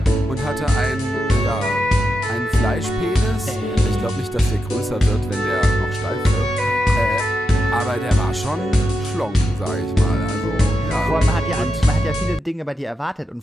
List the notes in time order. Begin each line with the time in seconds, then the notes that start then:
0.06 A2 C#3 E3 A3 C#4 E4 A4, kick, closed hi-hat
0.37 A4, closed hi-hat
0.52 A3 C#4 E4 A4
0.68 A4, kick, closed hi-hat
0.84 closed hi-hat
0.99 A4, closed hi-hat
1.13 A3 C#4 E4 G#4
1.30 C#5, kick, closed hi-hat
1.61 B4, closed hi-hat
1.91 kick, closed hi-hat
2.22 A4, closed hi-hat
2.53 A2 D3 F#3 A3 D4 F#4 A4, kick, closed hi-hat
2.84 F#4, closed hi-hat
3.00 A3 D4 F#4 A4
3.15 kick, closed hi-hat
3.46 F#4, closed hi-hat
3.62 A3 D4 F#4 A4
3.77 kick, closed hi-hat
4.09 closed hi-hat
4.39 kick, closed hi-hat
4.70 B2 B3 D4 F#4 B4, closed hi-hat
5.01 kick, closed hi-hat
5.32 A4, closed hi-hat
5.47 B3 D4 F#4 B4
5.63 kick, closed hi-hat
5.94 A4, closed hi-hat
6.09 B3 D4 F#4 B4
6.25 C#5, kick, closed hi-hat
6.56 B4, closed hi-hat
6.87 kick, closed hi-hat
7.18 A4, closed hi-hat
7.48 C#3 F#3 A3 C#4 F#4 A4, kick, closed hi-hat
7.80 F#4, closed hi-hat
7.95 A3 C#4 F#4 A4
8.11 kick, closed hi-hat
8.42 F#4, closed hi-hat
8.57 A3 C#4 F#4 B4
8.73 kick, closed hi-hat
8.89 closed hi-hat
9.04 closed hi-hat
9.35 kick, closed hi-hat
9.65 A3 C#4 F#4 A4, closed hi-hat
9.96 A1 A2 E3 A3 C#4 E4 A4, kick, closed hi-hat
10.28 closed hi-hat
10.43 A1 A3 C#4 E4 B4
10.59 A1 C#5, kick, closed hi-hat
10.90 A1 B4, closed hi-hat
11.05 A3 C#4 E4 G#4
11.21 C#5, kick, closed hi-hat
11.52 A1, closed hi-hat
11.83 A1 C#5, kick, closed hi-hat
12.14 G#1, closed hi-hat